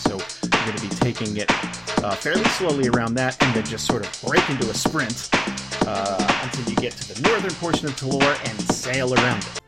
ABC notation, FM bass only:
X:1
M:4/4
L:1/16
Q:"Swing 16ths" 1/4=125
K:Bblyd
V:1 name="FM bass" clef=bass
B,,, z2 B,,,3 F,,, B,,,3 F,, z2 B,,,3 | D,, z2 D,,3 A,,, D,,3 A,,, z2 D,,3 | F,,, z2 F,,,3 C,, F,,,3 C,, z2 C,,3 | C,, z2 C,,3 G,,, C,,3 G,,, z2 B,,,3 |
B,,, z2 B,,,3 F,,, B,,,3 F,, z2 B,,,3 |]